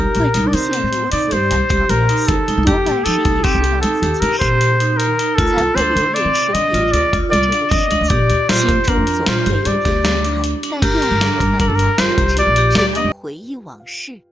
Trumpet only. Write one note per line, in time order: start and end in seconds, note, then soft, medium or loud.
0.00 0.49 A#4 medium
0.48 0.56 D5 medium
0.54 1.11 C5 medium
1.12 1.34 D5 medium
1.33 1.91 C5 medium
1.90 2.29 A#4 medium
2.28 2.66 A4 medium
2.67 3.06 G4 medium
3.04 3.45 A4 medium
3.44 3.81 G4 medium
3.81 4.22 A4 medium
4.20 4.39 A#4 medium
4.39 4.99 C5 medium
4.97 5.37 A#4 medium
5.35 5.77 A4 medium
5.75 6.16 C5 medium
6.14 6.55 D5 medium
6.53 6.94 D#5 medium
6.92 7.22 D5 medium
7.31 7.72 D5 medium
7.71 8.10 D#5 medium
8.09 8.51 D5 medium
8.49 8.90 C5 medium
8.89 9.29 A#4 medium
9.28 9.68 C5 medium
9.67 10.44 D5 medium
10.84 11.57 A#4 medium
11.61 11.70 A#4 medium
11.68 11.77 A4 medium
11.75 12.01 A#4 medium
12.00 12.38 C5 medium
12.39 12.74 D5 medium
12.77 12.86 D5 loud
12.96 13.12 D#5 medium